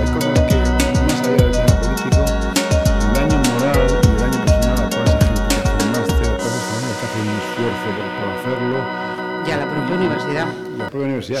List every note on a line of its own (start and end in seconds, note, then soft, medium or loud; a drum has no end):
0.00 0.13 C#2 loud
0.00 1.68 B2 medium
0.00 1.64 D#3 medium
0.00 0.17 F#3 medium
0.00 0.50 F#3 medium
0.00 1.64 F#3 medium
0.00 1.08 B3 medium
0.00 1.64 B3 medium
0.00 0.17 D#4 medium
0.00 0.79 D#4 medium
0.00 0.18 B4 medium
0.00 0.20 B4 medium
0.06 maracas medium
0.21 0.48 F#3 medium
0.21 0.48 D#4 medium
0.21 1.37 B4 medium
0.21 0.48 B4 medium
0.21 0.34 C#5 medium
0.21 closed hi-hat medium
0.21 maracas medium
0.36 0.49 D#5 medium
0.36 kick medium
0.36 high timbale medium
0.36 maracas medium
0.50 0.87 B1 loud
0.50 0.91 F#3 medium
0.50 1.68 F#3 medium
0.50 0.91 D#4 medium
0.50 0.91 B4 loud
0.50 closed hi-hat medium
0.50 maracas medium
0.65 maracas medium
0.80 1.74 D#4 medium
0.80 0.93 C#5 medium
0.80 snare loud
0.80 closed hi-hat medium
0.80 maracas medium
0.94 1.07 B1 medium
0.94 1.35 F#3 medium
0.94 1.35 D#4 medium
0.94 1.35 B4 medium
0.94 maracas medium
1.09 1.74 B3 medium
1.09 snare medium
1.09 closed hi-hat medium
1.09 maracas medium
1.24 1.37 B4 medium
1.24 closed hi-hat medium
1.24 maracas soft
1.38 1.63 F1 medium
1.38 1.66 F#3 medium
1.38 1.66 D#4 medium
1.38 1.74 B4 medium
1.38 1.66 B4 medium
1.38 kick medium
1.38 closed hi-hat medium
1.53 1.66 D#5 medium
1.53 maracas medium
1.68 1.92 F#1 loud
1.68 6.21 F#3 medium
1.68 4.03 F#3 medium
1.68 2.08 G#3 loud
1.68 6.21 G#3 medium
1.68 6.21 A#3 medium
1.68 2.09 F#4 medium
1.68 2.09 A#4 loud
1.68 kick loud
1.68 closed hi-hat medium
1.68 maracas medium
1.83 maracas medium
1.97 3.15 F#4 medium
1.97 closed hi-hat medium
1.97 maracas medium
2.12 2.49 G#1 medium
2.12 2.53 G#3 medium
2.12 2.53 F#4 medium
2.12 2.53 A#4 medium
2.12 2.25 D#5 medium
2.12 kick medium
2.12 maracas medium
2.27 3.43 C#4 medium
2.27 closed hi-hat medium
2.27 maracas medium
2.42 maracas soft
2.56 2.83 G#3 medium
2.56 2.83 F#4 medium
2.56 3.73 A#4 medium
2.56 2.83 A#4 medium
2.56 2.69 C#5 medium
2.56 snare loud
2.56 closed hi-hat medium
2.56 maracas medium
2.71 2.84 D#5 medium
2.71 kick medium
2.71 maracas medium
2.85 3.22 F#1 loud
2.85 3.26 G#3 loud
2.85 5.20 G#3 medium
2.85 3.26 F#4 medium
2.85 3.26 A#4 loud
2.85 closed hi-hat medium
2.85 maracas medium
3.00 maracas medium
3.15 4.32 F#4 medium
3.15 3.28 C#5 medium
3.15 closed hi-hat medium
3.15 maracas medium
3.29 3.42 F#1 medium
3.29 3.70 G#3 medium
3.29 3.70 F#4 medium
3.29 3.70 A#4 medium
3.29 maracas medium
3.44 4.61 C#4 medium
3.44 snare loud
3.44 closed hi-hat medium
3.44 maracas medium
3.59 closed hi-hat medium
3.59 maracas soft
3.74 3.98 F1 medium
3.74 4.01 G#3 medium
3.74 4.01 F#4 medium
3.74 4.90 A#4 medium
3.74 4.01 A#4 medium
3.74 3.87 B4 medium
3.74 closed hi-hat medium
3.88 maracas medium
4.03 4.28 F#1 loud
4.03 6.94 F#3 medium
4.03 4.44 G#3 medium
4.03 4.44 F#4 medium
4.03 4.44 A#4 loud
4.03 kick loud
4.03 closed hi-hat medium
4.03 maracas medium
4.18 maracas medium
4.33 5.50 F#4 medium
4.33 closed hi-hat medium
4.33 maracas soft
4.47 4.84 G#1 loud
4.47 4.88 G#3 medium
4.47 4.88 F#4 medium
4.47 4.88 A#4 medium
4.47 4.60 D#5 medium
4.47 kick loud
4.47 maracas medium
4.62 5.79 C#4 medium
4.62 closed hi-hat medium
4.62 maracas medium
4.77 closed hi-hat medium
4.77 maracas medium
4.91 5.18 G#3 medium
4.91 5.19 F#4 medium
4.91 6.08 A#4 medium
4.91 5.19 A#4 medium
4.91 5.05 C#5 medium
4.91 closed hi-hat medium
4.91 maracas medium
5.06 5.19 D#5 medium
5.06 kick medium
5.06 high timbale medium
5.06 maracas medium
5.21 5.58 F#1 loud
5.21 5.61 G#3 medium
5.21 6.44 G#3 medium
5.21 5.62 F#4 medium
5.21 5.62 A#4 loud
5.21 kick medium
5.21 closed hi-hat medium
5.21 maracas medium
5.36 closed hi-hat medium
5.36 maracas medium
5.50 6.94 F#4 medium
5.50 5.63 C#5 medium
5.50 snare loud
5.50 closed hi-hat medium
5.50 maracas medium
5.65 5.77 F#1 medium
5.65 6.05 G#3 medium
5.65 6.06 F#4 medium
5.65 6.06 A#4 medium
5.65 maracas medium
5.80 6.44 C#4 medium
5.80 cross-stick medium
5.80 snare medium
5.80 closed hi-hat medium
5.80 maracas medium
5.94 6.07 A#4 medium
5.94 closed hi-hat medium
5.94 maracas soft
6.09 6.34 A#1 loud
6.09 6.36 G#3 medium
6.09 6.36 F#4 medium
6.09 6.44 A#4 medium
6.09 6.36 A#4 medium
6.09 kick medium
6.09 closed hi-hat medium
6.09 maracas medium
6.24 6.37 C#5 medium
6.24 maracas medium
6.38 10.88 B2 medium
6.38 6.79 F#3 medium
6.38 10.88 F#3 medium
6.38 10.88 D#4 medium
6.38 6.79 D#4 medium
6.38 8.74 F#4 medium
6.38 8.72 B4 medium
6.38 6.79 B4 loud
6.38 downlifter medium
6.82 7.23 F#3 medium
6.82 7.23 D#4 medium
6.82 7.23 B4 medium
7.27 7.54 F#3 medium
7.27 7.54 D#4 medium
7.27 7.54 B4 medium
7.56 7.97 F#3 medium
7.56 7.97 D#4 medium
7.56 7.97 B4 medium
8.00 8.41 F#3 medium
8.00 8.41 D#4 medium
8.00 8.41 B4 medium
8.44 8.71 F#3 medium
8.44 8.72 D#4 medium
8.44 8.72 B4 medium
8.73 9.14 F#3 medium
8.73 9.14 D#4 medium
8.73 10.88 F#4 medium
8.73 9.15 B4 loud
9.18 9.58 F#3 medium
9.18 9.59 D#4 medium
9.18 9.59 B4 medium
9.62 9.89 F#3 medium
9.62 9.89 D#4 medium
9.62 9.89 B4 medium
9.91 10.32 F#3 medium
9.91 10.32 D#4 medium
9.91 10.32 B4 medium
10.35 10.50 F#3 medium
10.35 10.51 D#4 medium
10.35 10.51 B4 medium
10.80 10.88 F#3 medium
10.80 10.88 D#4 medium
10.80 10.88 B4 medium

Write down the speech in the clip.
Hay cosas que, más allá del tema político, el daño moral y el daño personal a toda esa gente que hace un máster, a todas esas familias que hacen un esfuerzo por, por hacerlo. Y a la propia universidad. Y, a la propia universidad.